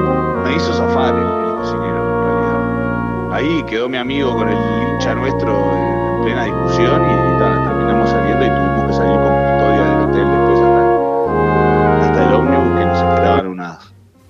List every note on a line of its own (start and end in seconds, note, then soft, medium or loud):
0.00 0.33 D#2 medium
0.00 0.68 F#4 medium
0.00 0.37 C5 medium
0.00 0.36 D#5 medium
0.07 0.20 C4 medium
0.35 1.27 F2 medium
0.35 1.28 A#3 medium
0.35 0.98 A#4 medium
0.35 0.74 C#5 soft
0.94 2.09 F4 soft
0.94 1.56 A4 soft
0.94 1.59 D#5 soft
1.27 1.57 A3 medium
1.57 3.71 A#1 soft
1.57 3.71 A#3 medium
1.57 3.71 A#4 soft
1.57 3.75 C#5 soft
2.19 3.09 C#4 soft
3.13 3.27 F#4 soft
3.44 4.05 F4 soft
4.06 6.44 A#1 medium
4.06 4.93 A#3 medium
4.06 5.24 C#5 medium
4.06 5.23 A#5 soft
4.98 5.11 C4 medium
5.27 6.16 C#4 medium
5.27 5.41 A#4 medium
5.27 6.50 C#5 soft
5.27 6.46 A#5 medium
5.58 6.46 F4 medium
6.17 6.31 A#3 medium
6.47 7.69 C2 medium
6.47 7.36 F3 medium
6.47 7.07 A4 medium
6.47 7.70 D#5 medium
6.47 7.69 A5 medium
7.07 7.67 A4 medium
7.38 7.52 A3 medium
7.67 10.99 C#2 medium
7.67 8.56 A#3 medium
7.67 8.27 F4 medium
7.67 8.88 C#5 medium
7.67 8.86 F5 medium
8.28 8.57 F#4 medium
8.58 8.90 G#4 medium
8.87 9.74 C#4 medium
8.87 9.20 A#4 medium
8.87 10.05 C#5 medium
8.87 10.04 F5 medium
9.18 9.48 G#4 medium
9.48 9.77 F4 medium
9.78 10.09 D#4 medium
9.78 10.10 F#4 medium
10.07 10.99 F4 medium
10.07 10.39 G#4 medium
10.07 10.97 C#5 medium
10.07 10.98 F5 medium
10.38 11.29 A#4 medium
10.97 11.27 C#4 medium
11.26 12.47 D#2 medium
11.26 12.18 G#3 loud
11.26 11.57 G#4 medium
11.26 11.89 C5 medium
11.26 12.41 F#5 medium
11.56 11.85 F#4 medium
11.86 11.99 G#4 medium
11.86 12.46 A#4 medium
12.16 12.45 C4 medium
12.16 12.45 F#4 medium
12.46 13.41 F2 medium
12.46 12.59 C#4 medium
12.46 12.84 F4 medium
12.46 13.04 G#4 medium
12.46 13.41 F5 medium
12.76 13.36 C4 medium
13.05 13.41 G#4 medium
13.34 13.41 C#4 medium